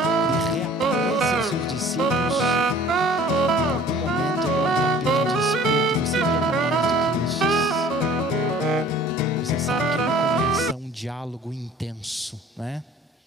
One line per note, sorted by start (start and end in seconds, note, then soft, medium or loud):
0.00 0.22 A2 medium
0.00 0.23 E3 medium
0.00 0.52 E4 loud
0.04 0.23 A3 medium
0.04 0.23 C#4 medium
0.04 0.21 E4 loud
0.22 0.32 A3 medium
0.22 0.33 C#4 medium
0.22 0.33 E4 medium
0.32 0.52 A2 medium
0.32 0.52 E3 medium
0.32 0.52 A3 loud
0.32 0.52 C#4 medium
0.32 0.50 E4 loud
0.51 0.61 A3 medium
0.51 0.63 C#4 medium
0.51 0.62 E4 medium
0.62 0.81 E3 medium
0.62 0.82 A3 medium
0.62 0.80 C#4 medium
0.62 0.79 E4 medium
0.80 0.91 A3 medium
0.80 0.94 C#4 loud
0.80 0.91 C#4 medium
0.80 0.91 E4 medium
0.91 1.11 A2 medium
0.91 1.11 E3 medium
0.91 1.11 A3 loud
0.91 1.12 B3 medium
0.91 1.11 C#4 medium
0.91 1.09 E4 medium
1.10 1.22 A3 soft
1.10 1.20 C#4 medium
1.10 1.22 C#4 medium
1.10 1.21 E4 medium
1.21 1.41 E2 medium
1.21 1.41 B2 medium
1.21 1.41 E3 loud
1.21 1.41 G#3 medium
1.21 1.50 B3 loud
1.21 1.40 B3 medium
1.21 1.39 E4 medium
1.40 1.50 E3 soft
1.40 1.51 G#3 medium
1.40 1.51 B3 medium
1.40 1.51 E4 medium
1.51 1.70 E2 medium
1.51 1.70 B2 medium
1.51 1.70 E3 medium
1.51 1.70 G#3 medium
1.51 1.69 B3 medium
1.51 1.68 E4 medium
1.69 1.78 E3 medium
1.69 1.79 G#3 medium
1.69 1.80 B3 medium
1.69 1.80 E4 medium
1.79 1.99 E3 medium
1.79 2.00 G#3 medium
1.79 1.99 B3 medium
1.79 1.97 E4 medium
1.98 2.09 E3 medium
1.98 2.09 G#3 medium
1.98 2.10 B3 medium
1.98 2.10 C#4 loud
1.98 2.10 E4 medium
2.09 2.29 E2 medium
2.09 2.29 B2 medium
2.09 2.30 E3 medium
2.09 2.30 G#3 medium
2.09 2.29 B3 loud
2.09 2.29 B3 medium
2.09 2.27 E4 medium
2.29 2.39 E3 soft
2.29 2.39 G#3 soft
2.29 2.40 B3 medium
2.29 2.41 C#4 medium
2.29 2.39 E4 medium
2.39 2.58 E2 medium
2.39 2.59 B2 medium
2.39 2.59 E3 medium
2.39 2.59 G#3 medium
2.39 2.68 B3 loud
2.39 2.58 B3 loud
2.39 2.57 E4 loud
2.58 2.69 G#3 soft
2.58 2.69 B3 soft
2.58 2.69 E4 medium
2.68 2.88 E2 medium
2.68 2.89 B2 medium
2.68 2.89 E3 medium
2.68 2.88 G#3 medium
2.68 2.88 B3 medium
2.68 2.87 E4 medium
2.88 2.97 E3 soft
2.88 2.99 B3 medium
2.88 2.99 E4 medium
2.88 3.20 F#4 loud
2.98 3.18 E3 medium
2.98 3.18 G#3 medium
2.98 3.17 B3 medium
2.98 3.16 E4 medium
3.17 3.28 E3 medium
3.17 3.28 G#3 soft
3.17 3.28 B3 medium
3.17 3.28 E4 medium
3.17 3.30 E4 medium
3.28 3.47 E2 medium
3.28 3.48 B2 medium
3.28 3.48 E3 medium
3.28 3.47 G#3 medium
3.28 3.46 B3 medium
3.28 3.47 C#4 loud
3.28 3.45 E4 medium
3.46 3.57 G#3 medium
3.46 3.57 B3 medium
3.46 3.57 E4 medium
3.46 3.77 E4 loud
3.57 3.76 E2 medium
3.57 3.77 B2 medium
3.57 3.77 E3 medium
3.57 3.77 G#3 medium
3.57 3.76 B3 medium
3.57 3.75 E4 medium
3.76 3.87 E3 soft
3.76 3.87 G#3 medium
3.76 3.88 B3 soft
3.76 3.87 E4 medium
3.87 4.06 E2 medium
3.87 4.07 B2 medium
3.87 4.07 E3 medium
3.87 4.07 G#3 medium
3.87 4.06 B3 loud
3.87 4.04 E4 loud
4.05 4.15 E3 medium
4.05 4.16 G#3 medium
4.05 4.17 B3 medium
4.05 4.17 E4 medium
4.05 4.35 F#4 medium
4.16 4.36 E3 medium
4.16 4.36 G#3 medium
4.16 4.36 B3 medium
4.16 4.34 E4 medium
4.35 4.45 E3 medium
4.35 4.45 G#3 medium
4.35 4.46 B3 medium
4.35 4.46 E4 medium
4.35 4.48 E4 medium
4.45 4.65 E2 medium
4.45 4.65 B2 medium
4.45 4.65 E3 medium
4.45 4.66 G#3 medium
4.45 4.65 B3 medium
4.45 4.67 C#4 loud
4.45 4.63 E4 loud
4.64 4.75 E3 soft
4.64 4.76 G#3 soft
4.64 4.76 B3 medium
4.64 4.75 E4 medium
4.64 4.94 F#4 loud
4.75 4.95 B2 medium
4.75 4.95 D#3 loud
4.75 4.95 A3 medium
4.75 4.95 B3 loud
4.75 4.93 F#4 loud
4.94 5.04 A3 soft
4.94 5.05 B3 medium
4.94 5.05 F#4 medium
5.04 5.24 B2 medium
5.04 5.24 D#3 medium
5.04 5.25 A3 medium
5.04 5.24 B3 medium
5.04 5.24 C#4 loud
5.04 5.23 F#4 medium
5.24 5.34 A3 medium
5.24 5.34 B3 medium
5.24 5.35 F#4 medium
5.24 5.37 F#4 medium
5.33 5.53 D#3 medium
5.33 5.54 A3 medium
5.33 5.54 B3 medium
5.33 5.52 F#4 medium
5.33 5.56 G#4 loud
5.54 5.64 A3 medium
5.54 5.64 B3 medium
5.54 5.64 F#4 medium
5.54 5.64 B4 medium
5.64 5.83 B2 medium
5.64 5.84 D#3 medium
5.64 5.84 A3 medium
5.64 5.84 B3 medium
5.64 5.83 F#4 medium
5.64 5.93 A4 loud
5.84 5.95 A3 soft
5.84 5.95 B3 soft
5.84 5.94 F#4 medium
5.94 6.13 E2 medium
5.94 6.13 B2 medium
5.94 6.14 E3 loud
5.94 6.14 G#3 medium
5.94 6.13 B3 medium
5.94 6.12 E4 loud
6.13 6.23 E3 soft
6.13 6.24 G#3 medium
6.13 6.24 B3 medium
6.13 6.24 E4 medium
6.13 6.24 B4 loud
6.22 6.43 E2 medium
6.22 6.43 B2 medium
6.22 6.43 E3 medium
6.22 6.44 G#3 medium
6.22 6.42 B3 medium
6.22 6.41 E4 loud
6.41 6.53 G#3 medium
6.41 6.54 B3 medium
6.41 6.51 E4 medium
6.41 6.53 E4 medium
6.45 6.52 E3 soft
6.52 6.72 E3 medium
6.52 6.73 G#3 medium
6.52 6.72 B3 medium
6.52 6.70 D4 loud
6.57 6.71 E4 medium
6.71 6.83 G#3 medium
6.71 6.83 B3 medium
6.71 6.82 E4 loud
6.71 6.83 E4 medium
6.76 6.82 E3 medium
6.82 7.02 E2 medium
6.82 7.02 B2 medium
6.82 7.02 E3 medium
6.82 7.02 G#3 loud
6.82 7.02 B3 medium
6.82 7.11 E4 loud
6.82 7.01 E4 medium
7.02 7.13 E3 medium
7.02 7.13 G#3 soft
7.02 7.13 B3 soft
7.02 7.12 E4 medium
7.13 7.32 E2 medium
7.13 7.32 B2 medium
7.13 7.32 E3 medium
7.13 7.32 G#3 medium
7.13 7.31 B3 medium
7.13 7.30 E4 loud
7.31 7.41 E3 medium
7.31 7.42 G#3 medium
7.31 7.42 B3 medium
7.31 7.42 E4 medium
7.41 7.61 E2 medium
7.41 7.61 B2 medium
7.41 7.61 E3 medium
7.41 7.62 G#3 medium
7.41 7.61 B3 medium
7.41 7.59 E4 medium
7.41 7.73 G#4 loud
7.61 7.70 E3 soft
7.61 7.71 G#3 soft
7.61 7.72 B3 medium
7.61 7.71 E4 medium
7.71 7.91 E3 medium
7.71 7.91 G#3 medium
7.71 7.90 B3 medium
7.71 7.89 E4 loud
7.71 7.89 E4 medium
7.90 8.00 E3 soft
7.90 8.00 G#3 soft
7.90 8.01 B3 medium
7.90 8.02 C#4 medium
7.90 8.01 E4 medium
8.00 8.20 E2 medium
8.00 8.20 B2 medium
8.00 8.20 E3 loud
8.00 8.20 G#3 medium
8.00 8.21 B3 medium
8.00 8.19 B3 medium
8.00 8.18 E4 medium
8.19 8.30 E3 soft
8.19 8.31 G#3 medium
8.19 8.30 B3 soft
8.19 8.32 C#4 medium
8.19 8.30 E4 medium
8.30 8.49 B2 medium
8.30 8.50 D#3 medium
8.30 8.51 G#3 medium
8.30 8.50 A3 medium
8.30 8.50 B3 loud
8.30 8.48 F#4 medium
8.49 8.62 F#3 medium
8.49 8.60 A3 soft
8.49 8.60 B3 medium
8.49 8.60 F#4 medium
8.60 8.79 B2 medium
8.60 8.79 D#3 loud
8.60 8.80 D#3 medium
8.60 8.80 A3 medium
8.60 8.79 B3 medium
8.60 8.77 F#4 medium
8.78 8.88 A3 soft
8.78 8.90 B3 medium
8.78 8.89 F#4 medium
8.88 9.08 D#3 medium
8.88 9.09 A3 medium
8.88 9.08 B3 medium
8.88 9.06 F#4 medium
9.07 9.18 A3 medium
9.07 9.18 B3 medium
9.07 9.18 F#4 medium
9.17 9.38 B2 loud
9.17 9.38 D#3 loud
9.17 9.38 A3 medium
9.17 9.38 B3 loud
9.17 9.35 F#4 loud
9.37 9.49 A3 soft
9.37 9.49 B3 medium
9.37 9.48 F#4 medium
9.48 9.68 E2 medium
9.48 9.68 B2 medium
9.48 9.68 E3 loud
9.48 9.68 G#3 medium
9.48 9.67 B3 loud
9.48 9.66 E4 loud
9.67 9.78 E3 soft
9.67 9.79 G#3 medium
9.67 9.78 B3 medium
9.67 9.79 B3 medium
9.67 9.78 E4 medium
9.78 9.98 E2 medium
9.78 9.98 B2 medium
9.78 9.98 E3 medium
9.78 9.98 G#3 loud
9.78 9.97 B3 medium
9.78 9.97 D4 loud
9.78 9.96 E4 medium
9.97 10.06 E3 soft
9.97 10.08 G#3 medium
9.97 10.09 B3 loud
9.97 10.09 B3 medium
9.97 10.08 E4 medium
10.07 10.27 E3 medium
10.07 10.28 G#3 medium
10.07 10.27 B3 medium
10.07 10.40 E4 loud
10.07 10.26 E4 medium
10.28 10.37 E3 medium
10.28 10.37 G#3 medium
10.28 10.37 B3 medium
10.28 10.38 E4 medium
10.37 10.57 E2 medium
10.37 10.57 B2 medium
10.37 10.57 E3 medium
10.37 10.57 G#3 medium
10.37 10.57 B3 medium
10.37 10.56 E4 medium
10.37 10.60 G4 medium
10.57 10.67 E3 soft
10.57 10.68 G#3 medium
10.57 10.68 B3 soft
10.57 10.67 E4 medium
10.57 10.70 B4 medium
10.67 10.71 B2 medium